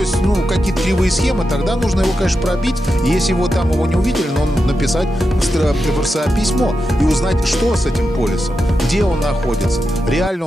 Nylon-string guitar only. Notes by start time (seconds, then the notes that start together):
0.13 G#4
0.35 A#4
0.76 B4
1.19 A#4
1.40 G#4
1.61 B4
1.83 A#4
2.04 G#4
2.35 A#4
2.46 D5
2.88 A#4
3.09 G#4
3.30 G#4
3.52 A#4
3.73 F4
4.36 D4
4.57 F#4
4.78 F4
4.99 G#4
5.20 F#4
5.41 F4
5.73 F#4
5.84 A#4
6.26 G#4
6.47 F#4
6.69 F#4
6.89 G#4
7.11 A#4
7.53 B4
7.95 A#4
8.16 G#4
8.38 B4
8.59 A#4
8.80 G#4
9.11 A#4
9.22 D5
9.64 A#4
9.86 G#4
10.07 G#4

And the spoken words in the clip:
есть, ну, какие-то кривые схемы, тогда нужно его, конечно, пробить. Если его там его не увидели, но написать в, стра- в РСА письмо и узнать, что с этим полисом, где он находится, реально